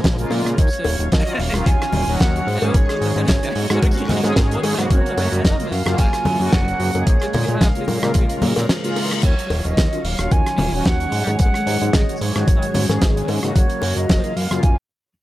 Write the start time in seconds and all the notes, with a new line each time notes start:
Already playing: G#3 C#4 A#4
0.04 A#1, kick, snare, closed hi-hat
0.19 C#3 G#3 A#3 F4, closed hi-hat
0.30 A#2, open hi-hat, high bongo
0.45 A#2, cross-stick, closed hi-hat
0.58 D#2 F#3 C#5 F5, kick, closed hi-hat
0.73 closed hi-hat
0.84 D#1, open hi-hat, high bongo
0.99 D#1, closed hi-hat
1.12 D#2 D#5, kick, snare, closed hi-hat
1.26 D#3 F#3 C#4 F4, closed hi-hat
1.39 D#1 F5, open hi-hat
1.54 D#1 D#3 F#3 C#4 F4, cross-stick, closed hi-hat
1.66 D#2 G#5, kick, closed hi-hat
1.82 cross-stick, closed hi-hat
1.92 D#1, open hi-hat, high conga, low conga
2.08 D#1 D#3 F#3 C#4 F#4, open hi-hat
2.20 D#2 F#5, kick, snare, closed hi-hat
2.36 closed hi-hat
2.47 G#2 G#3 F#4, open hi-hat
2.61 G#2 D#3 G#3 C#4 G#4, closed hi-hat, high bongo
2.74 G#1 C#5, kick, closed hi-hat
2.89 cross-stick, closed hi-hat
3.01 G#2, open hi-hat
3.16 G#2, closed hi-hat
3.28 G#1 C#5, kick, snare, closed hi-hat
3.43 D#3 G#3 C#4 F#4, closed hi-hat
3.55 G#2, open hi-hat
3.70 G#2 D#3 G#3 C#4 F#4, cross-stick, closed hi-hat
3.82 G#1, kick, closed hi-hat
3.97 G#2, closed hi-hat
4.09 G#2, open hi-hat, high conga, low conga
4.24 G#2 D#3 G#3 C#4 G#4, snare, closed hi-hat, high bongo
4.36 G#1, kick, snare, closed hi-hat
4.51 closed hi-hat
4.63 G#2, open hi-hat, high bongo
4.78 G#2 C#3 F#3 A#3 F#4, cross-stick, closed hi-hat
4.90 F#1 F#3 A#4 C#5 F6, kick, closed hi-hat
5.06 closed hi-hat
5.17 F#2, open hi-hat, high bongo
5.32 F#2, closed hi-hat
5.45 F#1 D#5, kick, snare, closed hi-hat
5.59 C#3 F#3 A#3 F4, closed hi-hat
5.71 F#2 F5, open hi-hat
5.86 F#2 C#3 F#3 A#3 F4, cross-stick, closed hi-hat
5.98 F#1 G#5, kick, closed hi-hat
6.13 cross-stick, closed hi-hat
6.25 F#2, open hi-hat, high conga, low conga
6.40 F#2 C#3 F#3 A#3 F#4, open hi-hat
6.52 F#1 F#5, kick, snare, closed hi-hat
6.68 closed hi-hat
6.80 F#2, open hi-hat
6.94 F#2 C#3 G#3 A#3 G#4, closed hi-hat, high bongo
7.06 A#1 G#3 C#4 A#4 C#5, kick, closed hi-hat
7.22 cross-stick, closed hi-hat
7.33 A#2, open hi-hat, high bongo, low conga
7.48 A#2, closed hi-hat
7.61 A#1 F5, kick, snare, closed hi-hat
7.75 C#3 G#3 A#3 F4, closed hi-hat
7.88 A#2, open hi-hat, high bongo, high conga
8.02 A#2 C#3 G#3 A#3 F4, cross-stick, closed hi-hat
8.14 A#1, kick, closed hi-hat, reverse cymbal
8.29 A#2, closed hi-hat
8.42 A#2, open hi-hat, high conga, low conga
8.56 A#2, snare, closed hi-hat, high bongo
8.69 snare, closed hi-hat
8.84 C#3 G#3 A#3 F4, closed hi-hat
8.96 open hi-hat, high bongo
9.11 cross-stick, closed hi-hat
9.23 D#2 F#3 C#5 F5, kick, closed hi-hat, crash
9.39 closed hi-hat
9.50 D#1, open hi-hat, high bongo
9.65 D#1 D#5, closed hi-hat
9.77 D#2, kick, snare, closed hi-hat
9.92 D#3 F#3 C#4 F4, closed hi-hat
10.04 D#1 F5, open hi-hat
10.19 D#1 D#3 F#3 C#4 F4, cross-stick, closed hi-hat
10.31 D#2 G#5, kick, closed hi-hat
10.46 cross-stick, closed hi-hat
10.58 D#1, open hi-hat, high conga, low conga
10.73 D#1 D#3 F#3 C#4 F#4, open hi-hat
10.85 D#2 F#5, kick, snare, closed hi-hat
11.00 closed hi-hat
11.12 G#2 F#3 G#3, open hi-hat
11.27 G#2 D#3 G#3 C#4 G#4, closed hi-hat, high bongo
11.39 G#1 F#5, kick, closed hi-hat
11.54 cross-stick, closed hi-hat
11.67 G#2, open hi-hat
11.82 G#2, closed hi-hat
11.93 G#1 D#5, kick, snare, closed hi-hat
12.08 D#3 G#3 C#4 F#4, closed hi-hat
12.21 G#2 C#5, open hi-hat
12.35 G#2 D#3 G#3 C#4 F#4, cross-stick, closed hi-hat
12.48 G#1, kick, closed hi-hat
12.62 G#2, closed hi-hat
12.74 G#2, open hi-hat, high conga, low conga
12.89 G#2 D#3 G#3 C#4 G#4, snare, closed hi-hat, high bongo
13.01 G#1, kick, snare, closed hi-hat
13.17 closed hi-hat
13.28 G#2, open hi-hat, high bongo
13.42 G#2 C#3 F#3 A#3 F#4, cross-stick, closed hi-hat
13.55 F#1 A#3 C#5 F5, kick, closed hi-hat
13.70 closed hi-hat
13.82 F#2, open hi-hat, high bongo
13.96 F#2 D#5, closed hi-hat
14.09 F#1, kick, snare, closed hi-hat
14.24 C#3 F#3 A#3 F4, closed hi-hat
14.36 F#2 F5, open hi-hat
14.50 F#2 C#3 F#3 A#3 F4, cross-stick, closed hi-hat
14.63 F#1 G#5, kick, closed hi-hat